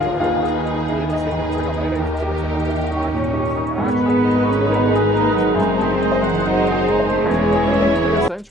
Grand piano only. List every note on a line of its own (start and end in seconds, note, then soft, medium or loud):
0.00 0.15 D2 medium
0.00 0.22 D3 soft
0.00 0.21 F4 soft
0.00 0.22 G4 medium
0.00 0.23 G#4 soft
0.00 0.17 F5 medium
0.00 0.22 G5 medium
0.20 1.98 D#2 soft
0.20 1.08 F4 soft
0.20 1.08 F5 medium
0.43 0.79 G#4 soft
0.65 1.02 D#4 soft
0.89 1.12 E4 soft
1.11 1.13 D#4 soft
1.11 1.76 D#4 soft
1.11 2.88 D#5 soft
1.32 1.69 D#3 soft
1.54 1.91 G#4 soft
1.78 2.01 D#4 soft
1.99 3.75 D#2 soft
2.22 2.59 G4 soft
2.45 2.82 D#4 soft
2.69 2.91 E4 soft
2.90 3.26 D#4 soft
3.13 3.49 A#2 soft
3.34 3.70 G4 soft
3.56 3.79 D#4 soft
3.78 5.51 G#2 soft
4.06 4.55 G#4 soft
4.35 4.84 B4 soft
4.66 5.14 D#4 soft
4.96 5.43 G#4 soft
5.24 5.55 B4 soft
5.54 7.24 F#2 medium
5.81 6.30 G#4 soft
6.12 6.59 C5 soft
6.42 6.88 D#4 soft
6.71 7.17 G#4 medium
7.00 7.28 C5 soft
7.26 8.28 E2 medium
7.55 8.02 G#4 medium
7.82 8.28 C#5 medium
8.12 8.28 E4 medium